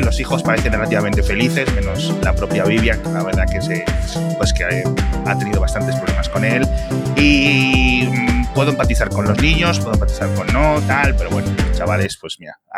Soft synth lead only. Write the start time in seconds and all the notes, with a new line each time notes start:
Already playing: D5
0.30 D5
0.58 E5
1.13 B4
1.68 B4
1.95 D5
2.50 D5
3.06 E5
4.09 F5
4.16 E5
4.71 E5
4.98 G5
5.53 E5
6.08 D5
6.36 E5
6.91 E5
7.46 G5
8.56 D5
9.11 D5
9.39 D5
9.94 C5
10.49 E5
10.77 F5
11.04 D5
11.32 D5
11.59 C5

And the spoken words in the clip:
Los hijos parecen relativamente felices, menos la propia Vivian, que la verdad que se, pues que eh, ha tenido bastantes problemas con él. Y mm, puedo empatizar con los niños, puedo empatizar con no, tal, pero bueno, los chavales, pues mira,